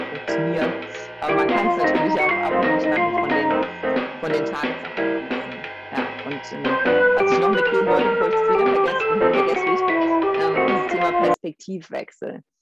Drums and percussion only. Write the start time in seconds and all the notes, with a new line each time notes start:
0.15 ride
0.27 ride
0.61 snare, hi-hat pedal, ride
0.82 ride
0.94 ride
1.28 hi-hat pedal
1.49 snare, ride
1.95 snare, hi-hat pedal, ride
2.17 ride
2.29 ride
2.62 snare, hi-hat pedal, ride
2.84 ride
2.96 ride
3.29 snare, hi-hat pedal, ride
3.50 ride
3.62 ride
3.96 snare, hi-hat pedal, ride
4.30 ride
4.63 snare, hi-hat pedal, ride
4.85 ride
4.97 ride
5.30 snare, hi-hat pedal, ride
5.52 ride
5.64 ride
5.97 snare, hi-hat pedal, ride
6.19 ride
6.31 ride
6.64 snare, hi-hat pedal, ride
6.85 snare, ride
7.31 snare, hi-hat pedal, ride
7.53 ride
7.65 ride
7.99 snare, hi-hat pedal, ride
8.32 ride
8.66 snare, hi-hat pedal, ride
8.88 ride
9.00 ride
9.33 snare, hi-hat pedal, ride
9.54 ride
9.67 ride
9.88 kick, ride
10.01 hi-hat pedal
10.22 ride
10.34 ride
10.68 snare, hi-hat pedal, ride
10.89 ride
11.01 ride